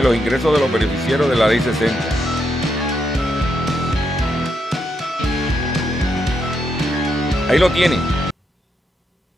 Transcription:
<<
  \new Staff \with { instrumentName = "Lead electric guitar" } { \time 4/4 \key e \mixolydian \tempo 4 = 115 r2. r8 fis''8~ | fis''16 e''16 a''8. gis''16 fis''8 e''4. gis''8 | e''8 e''8 fis''8 e''8 gis''4. fis''8~ | fis''16 e''16 a''8. gis''16 fis''8 e''8 e''4. | }
  \new Staff \with { instrumentName = "Overdriven electric guitar" } { \clef bass \time 4/4 \key e \mixolydian <b, fis b>4 <fis cis' fis'>8 <e b e'>4 <b, fis b>8 <dis ais dis'>8 <e b e'>8 | <e, b, e>4 <d a d'>4 <cis gis cis'>8 <e, b, e>4 <fis, cis fis>8 | <e, b, e>8 r4. <d a d'>8 <e, b, e>4 <fis, cis fis>8 | <e, b, e>4 <d a d'>4 <cis gis cis'>8 <e, b, e>4 <fis, cis fis>8 | }
  \new Staff \with { instrumentName = "Picked electric bass" } { \clef bass \time 4/4 \key e \mixolydian b,,4 fis,8 e,4 b,,8 dis,8 e,8 | e,,4 d,4 cis,8 e,,4 fis,,8 | e,,8 r4. d,8 e,,4 fis,,8 | e,,4 d,4 cis,8 e,,4 fis,,8 | }
  \new DrumStaff \with { instrumentName = "Drums" } \drummode { \time 4/4 <bd cymr>8 cymr8 <cymr sn>8 <bd cymr>8 sn16 sn16 sn16 sn16 sn16 sn16 sn16 sn16 | <cymc bd>8 cymr8 <cymr sn>8 cymr8 <bd cymr>8 <bd cymr>8 <cymr sn>8 <bd cymr>8 | <bd cymr>8 cymr8 <cymr sn>8 <cymr sn>8 <bd cymr>8 <bd cymr>8 <cymr sn>8 <bd cymr>16 sn16 | <bd cymr>8 cymr8 <cymr sn>8 cymr8 <bd cymr>8 <bd cymr>8 <cymr sn>8 <bd cymr>16 sn16 | }
>>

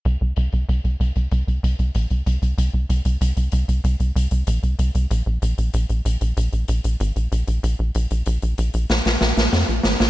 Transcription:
<<
  \new Staff \with { instrumentName = "Analog synth bass" } { \clef bass \time 4/4 \key bes \dorian \tempo 4 = 95 c,16 c,16 c,16 c,16 c,16 c,16 c,16 c,16 c,16 c,16 c,16 c,16 bes,,16 c,16 c,16 c,16 | c,16 c,16 c,16 c,16 c,16 c,16 c,16 c,16 c,16 c,16 c,16 c,16 bes,,16 c,16 c,16 c,16 | bes,,16 bes,,16 bes,,16 bes,,16 bes,,16 bes,,16 bes,,16 bes,,16 bes,,16 bes,,16 bes,,16 bes,,16 aes,,16 bes,,16 bes,,16 bes,,16 | bes,,16 bes,,16 bes,,16 bes,,16 bes,,16 bes,,16 bes,,16 bes,,16 bes,,16 bes,,16 bes,,16 bes,,16 f,16 bes,,16 aes,,16 bes,,16 | }
  \new DrumStaff \with { instrumentName = "Drums" } \drummode { \time 4/4 hh8 hh16 hh16 hh16 hh16 hh16 hh16 hh16 hh16 hh16 hh16 hh16 hh16 hh16 hh16 | hh8 hh16 hh16 hh16 hh16 hh16 hh16 hh16 hh16 hh16 hh16 hh16 hh16 hh16 hh16 | hh8 hh16 hh16 hh16 hh16 hh16 hh16 hh16 hh16 hh16 hh16 hh16 hh16 hh16 hh16 | hh8 hh16 hh16 hh16 hh16 hh16 hh16 <hh sn>16 <hh sn>16 <hh sn>16 <hh sn>16 <hh sn>16 hh16 <hh sn>16 <hh sn>16 | }
>>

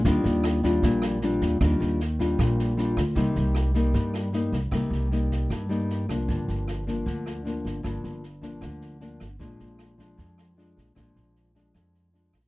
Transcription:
<<
  \new Staff \with { instrumentName = "Nylon-string guitar" } { \clef bass \time 4/4 \key ees \major \tempo 4 = 154 << { <g d' f'>4. <g d' f'>4. <g d' f'>4 | <g d' f'>4 r8 <g d' f'>4. <g d' f'>8 r8 | <g bes ees'>4. <g bes ees'>4. <g bes ees'>8 r8 | <g bes ees'>4 <g bes ees'>4. <g bes ees'>4 <f bes d'>8~ |
<f bes d'>4. <f bes d'>4. <f bes d'>4 | <f bes d'>4 r8 <f bes d'>4. <f bes d'>8 r8 | <f aes d'>4. <f aes d'>4. <f aes d'>4 | <f aes d'>4. <f aes d'>4. <f aes d'>8 r8 | } \\ { ees2 bes,2 | ees2 bes,2 | c2 g,2 | c2 g,2 |
g,2 d2 | g,2 d2 | bes,2 f,2 | bes,2 f,2 | } >> }
  \new Staff \with { instrumentName = "Upright bass" } { \clef bass \time 4/4 \key ees \major ees,8 ees,4. bes,,4. ees,8 | ees,8 ees,4. bes,,4. d,8 | c,8 c,4. g,4. c,8 | c,8 c,4. g,4. c,8 |
g,,8 g,,4. d,4. g,,8 | g,,8 g,,4. d,4. g,,8 | bes,,8 bes,,4. f,4. bes,,8 | bes,,8 bes,,4. f,4. bes,,8 | }
  \new DrumStaff \with { instrumentName = "Drums" } \drummode { \time 4/4 <bd sn>8 sn8 <ss sn>8 <bd sn>8 <bd sn>8 <ss sn>8 sn8 <bd sn>8 | <bd ss sn>8 sn8 sn8 <bd sn>8 <bd ss sn>8 sn8 sn8 <bd ss sn>8 | <bd sn>8 sn8 <ss sn>8 <bd sn>8 <bd sn>8 <ss sn>8 sn8 <bd sn>8 | <bd ss sn>8 sn8 sn8 <bd sn>8 <bd ss sn>8 sn8 sn8 <bd ss sn>8 |
<bd sn>8 sn8 <ss sn>8 <bd sn>8 <bd sn>8 <ss sn>8 sn8 <bd sn>8 | <bd ss sn>8 sn8 sn8 <bd sn>8 <bd ss sn>8 sn8 sn8 <bd ss sn>8 | <bd sn>8 sn8 <ss sn>8 <bd sn>8 <bd sn>8 <ss sn>8 sn8 <bd sn>8 | <bd ss sn>8 sn8 sn8 <bd sn>8 <bd ss sn>8 sn8 sn8 <bd ss sn>8 | }
>>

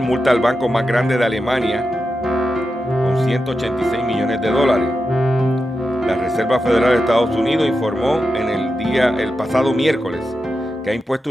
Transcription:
<<
  \new Staff \with { instrumentName = "Harp" } { \time 7/8 \key d \minor \tempo 4 = 95 c'8 f'4 c'4 f'8 c'8 | c'8 f'4 c'4 f'8 c'8 | c'8 f'4 c'4 f'8 c'8 | c'8 f'4 c'4 f'8 c'8 |
a8 a'8 c'4 a'8 c'4 | }
  \new Staff \with { instrumentName = "Bass clarinet" } { \clef bass \time 7/8 \key d \minor d,4 c4 d,4. | d,4 c4 d,4. | d,4 c4 d,4. | d,4 a,4 d,4. |
d,4 a,4 d,4. | }
>>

